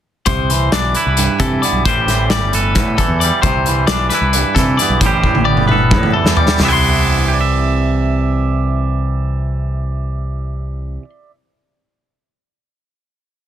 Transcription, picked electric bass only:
0.26 C2
0.72 B1
1.06 C2
1.40 C3
1.72 B1
1.85 A1
2.06 A1
2.41 G1
2.75 A2
3.08 E2
3.43 C2
3.88 B1
4.21 C2
4.56 C3
4.90 B1
5.01 A1
5.23 A1
5.55 G1
5.92 A2
6.24 E2
6.60 C2

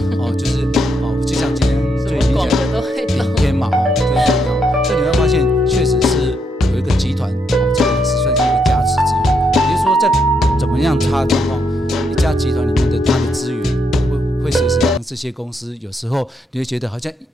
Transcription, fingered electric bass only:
Already playing: F#2
0.46 B1
0.75 B1
1.62 B1
2.21 B1
2.51 B1
3.09 F#2
3.37 F#2
3.97 B1
4.26 B1
5.14 B1
5.72 B1
6.02 B1
6.61 F#2
6.90 F#2
7.50 B1
7.78 B1
8.66 F#1
9.25 F#1
9.54 F#1
10.13 C#2
10.42 C#2
11.00 F#1
11.30 F#1
12.18 E1
12.77 E1
13.05 E1
13.64 B1
13.94 B1
14.52 E1
14.82 E1

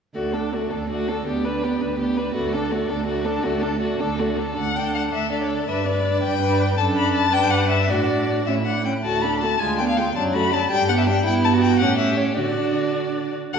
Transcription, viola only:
0.14 A3
0.33 D4
0.53 A3
0.71 D4
0.90 A3
1.08 D4
1.26 B3
1.45 D4
1.63 B3
1.82 D4
2.00 B3
2.17 D4
2.36 A3
2.54 D4
2.72 A3
2.89 D4
3.07 A3
3.25 D4
3.44 A3
3.62 D4
3.81 A3
4.00 D4
4.19 A3
4.39 D4
4.76 D4
5.32 D4
5.69 D4
5.87 D4
6.42 D4
6.78 D4
7.34 D4
7.90 D4
8.48 C#4
8.67 D4
8.86 C#4
9.05 A3
9.24 D4
9.43 A3
9.62 G#3
9.80 B3
9.98 G#3
10.16 F#3
10.35 A3
10.53 F#3
10.71 G3
10.89 B3
11.07 G3
11.26 B3
11.81 C#4
12.37 D4
13.54 F#4

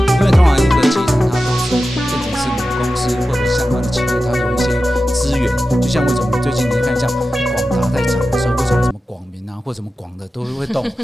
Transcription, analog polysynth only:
Already playing: G4
0.33 F#4
0.58 E4
1.33 F#4
1.96 D4
2.33 C#4
2.58 F#4
3.33 B4
3.96 F#4
4.33 F#4
4.58 B4
5.33 B4
5.96 F#4
6.33 F#4
6.58 B4
7.33 C#5
7.96 A#4
8.33 G4
8.58 F#4

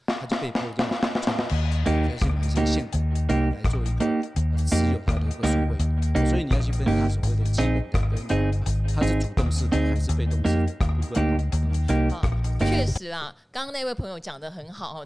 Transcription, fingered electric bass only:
1.51 D#2
1.87 D#2
2.22 D2
2.94 D#2
3.29 C2
3.65 A#1
4.36 D#2
4.72 F2
5.08 D#2
5.43 D2
5.79 D#2
6.15 C2
6.52 A#1
6.87 G1
7.23 G#1
7.58 A#1
7.95 G#1
8.31 G1
8.66 G#1
9.03 G#1
9.38 D#2
9.74 D2
10.09 D#2
10.45 F2
10.81 D#2
11.17 D2
11.53 D#2
11.89 C2
12.23 A#1
12.60 G1

